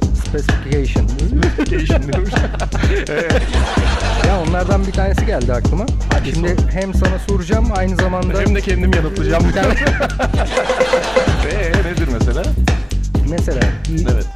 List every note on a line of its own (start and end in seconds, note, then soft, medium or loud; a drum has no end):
0.02 0.19 C2 loud
0.02 kick loud
0.02 closed hi-hat medium
0.02 cabasa medium
0.15 cabasa soft
0.25 0.79 G1 medium
0.25 snare medium
0.25 closed hi-hat medium
0.38 cabasa soft
0.49 finger snap loud
0.49 kick loud
0.49 snare loud
0.49 closed hi-hat medium
0.49 cabasa medium
0.73 kick medium
0.73 closed hi-hat loud
0.73 closed hi-hat medium
0.85 0.93 G1 medium
0.85 cabasa soft
0.96 kick loud
0.96 closed hi-hat medium
0.96 cabasa medium
1.08 snare medium
1.08 cabasa soft
1.19 1.28 A#1 medium
1.19 snare soft
1.19 closed hi-hat loud
1.19 closed hi-hat medium
1.32 1.40 C2 medium
1.43 finger snap loud
1.43 kick loud
1.43 snare loud
1.43 closed hi-hat medium
1.43 cabasa medium
1.55 closed hi-hat soft
1.66 2.08 G1 loud
1.66 closed hi-hat medium
1.79 cabasa soft
1.90 kick loud
1.90 closed hi-hat medium
1.90 cabasa medium
2.02 cabasa soft
2.13 2.67 G1 medium
2.13 kick medium
2.13 closed hi-hat medium
2.25 snare soft
2.25 cabasa soft
2.36 finger snap medium
2.36 kick loud
2.36 snare loud
2.36 closed hi-hat medium
2.36 cabasa medium
2.60 closed hi-hat loud
2.60 closed hi-hat medium
2.72 2.80 G1 medium
2.72 closed hi-hat soft
2.72 cabasa soft
2.83 kick loud
2.83 closed hi-hat medium
2.83 cabasa medium
2.96 cabasa soft
3.07 closed hi-hat medium
3.19 cabasa soft
3.30 finger snap medium
3.30 kick loud
3.30 snare loud
3.30 closed hi-hat medium
3.30 cabasa medium
3.54 3.63 C2 medium
3.54 closed hi-hat medium
3.66 cabasa soft
3.77 3.94 C2 loud
3.77 kick loud
3.77 closed hi-hat medium
3.77 cabasa medium
3.90 cabasa soft
4.00 4.54 G1 medium
4.00 snare medium
4.00 closed hi-hat medium
4.13 cabasa soft
4.24 finger snap medium
4.24 kick loud
4.24 snare loud
4.24 closed hi-hat medium
4.24 cabasa medium
4.47 kick medium
4.47 closed hi-hat medium
4.60 4.68 G1 medium
4.60 cabasa soft
4.70 kick loud
4.70 closed hi-hat medium
4.70 cabasa medium
4.83 snare medium
4.83 cabasa soft
4.94 5.03 A#1 medium
4.94 snare soft
4.94 closed hi-hat medium
5.07 5.15 C2 medium
5.17 finger snap medium
5.17 kick loud
5.17 snare loud
5.17 closed hi-hat medium
5.17 cabasa medium
5.31 closed hi-hat soft
5.41 5.83 G1 loud
5.41 closed hi-hat medium
5.54 cabasa soft
5.65 kick loud
5.65 closed hi-hat medium
5.65 cabasa medium
5.77 cabasa soft
5.88 6.42 G1 medium
5.88 kick medium
5.88 closed hi-hat medium
6.00 snare medium
6.00 cabasa soft
6.11 finger snap medium
6.11 kick loud
6.11 snare loud
6.11 closed hi-hat medium
6.11 cabasa medium
6.35 closed hi-hat medium
6.47 6.55 G1 medium
6.47 cabasa soft
6.58 kick loud
6.58 closed hi-hat medium
6.58 cabasa medium
6.71 cabasa soft
6.82 closed hi-hat medium
6.94 7.02 C2 medium
7.04 finger snap medium
7.04 kick loud
7.04 snare loud
7.04 closed hi-hat medium
7.04 cabasa medium
7.28 7.38 A#1 medium
7.28 closed hi-hat medium
7.41 cabasa soft
7.52 7.69 C2 loud
7.52 kick loud
7.52 closed hi-hat medium
7.52 cabasa medium
7.65 cabasa soft
7.75 8.29 G1 medium
7.75 snare soft
7.75 closed hi-hat medium
7.88 cabasa soft
7.99 finger snap medium
7.99 kick loud
7.99 snare loud
7.99 closed hi-hat medium
7.99 cabasa medium
8.22 kick medium
8.22 closed hi-hat medium
8.35 8.43 G1 medium
8.35 cabasa soft
8.46 kick loud
8.46 closed hi-hat medium
8.46 cabasa medium
8.58 snare soft
8.58 cabasa soft
8.69 8.78 A#1 medium
8.69 snare soft
8.69 closed hi-hat medium
8.82 8.90 C2 medium
8.92 finger snap medium
8.92 kick loud
8.92 snare loud
8.92 closed hi-hat medium
8.92 cabasa medium
9.06 closed hi-hat soft
9.16 9.58 G1 loud
9.16 closed hi-hat medium
9.29 cabasa soft
9.39 kick loud
9.39 closed hi-hat medium
9.39 cabasa medium
9.52 cabasa soft
9.63 10.17 G1 medium
9.63 kick medium
9.63 closed hi-hat medium
9.74 snare medium
9.74 cabasa soft
9.86 finger snap medium
9.86 kick loud
9.86 snare loud
9.86 closed hi-hat medium
9.86 cabasa medium
10.10 closed hi-hat medium
10.22 10.30 G1 medium
10.22 closed hi-hat soft
10.22 cabasa soft
10.33 kick loud
10.33 closed hi-hat medium
10.33 cabasa medium
10.46 cabasa soft
10.57 cross-stick medium
10.57 closed hi-hat medium
10.69 cross-stick medium
10.69 closed hi-hat soft
10.69 cabasa soft
10.80 cross-stick medium
10.80 snare loud
10.80 closed hi-hat medium
10.80 cabasa medium
10.92 cross-stick medium
10.92 snare loud
10.92 closed hi-hat medium
10.92 cabasa soft
11.03 snare loud
11.03 closed hi-hat medium
11.16 cross-stick medium
11.16 snare loud
11.16 closed hi-hat medium
11.16 cabasa soft
11.27 11.44 C2 loud
11.27 kick loud
11.27 closed hi-hat medium
11.27 cabasa medium
11.40 cabasa soft
11.51 12.04 G1 medium
11.51 snare soft
11.51 closed hi-hat medium
11.63 cabasa soft
11.74 finger snap loud
11.74 kick loud
11.74 snare loud
11.74 closed hi-hat medium
11.74 cabasa medium
11.97 kick medium
11.97 closed hi-hat medium
12.10 12.18 G1 medium
12.10 cabasa soft
12.21 kick loud
12.21 closed hi-hat medium
12.21 cabasa medium
12.33 snare soft
12.33 cabasa soft
12.44 12.53 A#1 medium
12.44 snare soft
12.44 closed hi-hat medium
12.57 12.65 C2 medium
12.68 finger snap loud
12.68 kick loud
12.68 snare loud
12.68 closed hi-hat medium
12.68 cabasa medium
12.79 closed hi-hat soft
12.91 13.33 G1 loud
12.91 closed hi-hat medium
13.04 cabasa soft
13.14 kick loud
13.14 closed hi-hat medium
13.14 cabasa medium
13.27 cabasa soft
13.38 13.92 G1 medium
13.38 kick medium
13.38 closed hi-hat medium
13.50 snare medium
13.50 cabasa soft
13.61 finger snap loud
13.61 kick loud
13.61 snare loud
13.61 closed hi-hat medium
13.61 cabasa medium
13.85 closed hi-hat loud
13.85 closed hi-hat medium
13.97 14.05 G1 medium
13.97 cabasa soft
14.08 kick loud
14.08 closed hi-hat medium
14.08 cabasa medium
14.21 cabasa soft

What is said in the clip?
specification. Specification diyormuş. ya onlardan bir tanesi geldi aklıma. Hadi Şimdi sor. hem sana soracağım aynı zamanda Hem de kendim yanıtlayacağım. Bir tane- Eee nedir mesela? Mesela bir Evet.